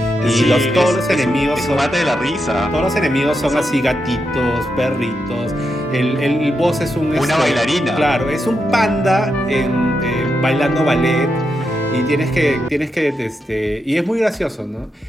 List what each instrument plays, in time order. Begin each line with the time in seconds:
Already playing: tuba A2, trumpet E4
0.00 trumpet E5
0.19 trumpet D5
0.38 trumpet C5
0.77 trumpet D4 D5
1.16 trumpet A4
1.55 tuba F2, trumpet D4
1.93 tuba D2, trumpet B4
2.32 tuba E2, trumpet E4 G#4
3.10 tuba D2, trumpet B3 B4
3.29 trumpet C5
3.48 trumpet B4
3.86 tuba E2, trumpet C4 A4
4.26 trumpet B4
4.65 tuba G2, trumpet E4 C5
5.06 tuba G2
5.44 tuba D3, trombone A3, trumpet F4 D5
5.84 tuba C3
6.22 tuba B2, trombone D3, trumpet G4 E5
6.42 trumpet F4
6.62 tuba A2, trumpet E4
7.00 tuba D2, trombone F3, trumpet F4 D5
7.39 tuba F2, trumpet D4
7.79 tuba A2
8.17 tuba B2, trumpet E4
8.56 tuba G2, trombone G3, trumpet B3 E5
8.95 tuba C3
9.33 tuba B2, trumpet D5
9.53 trumpet C5
9.72 tuba E3, trumpet B4
10.11 tuba C3, trombone E3, trumpet C4 C5
10.49 tuba D3, trumpet G4
10.89 tuba E3
11.26 tuba C3, trumpet A4
11.65 tuba A2, trombone A3, trumpet E4 C5
12.04 tuba C3
12.42 tuba B2, trombone E3, trumpet G4 B4
12.62 trumpet F4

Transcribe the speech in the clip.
Y Sí, los, todos es- los es un- enemigos es son un mate de la risa. todos los enemigos son, Son- así gatitos, perritos. El, el, el boss es un... Una este, bailarina. Claro, es un panda en, eh, bailando ballet. Y tienes que, tienes que, este, y es muy gracioso, ¿no?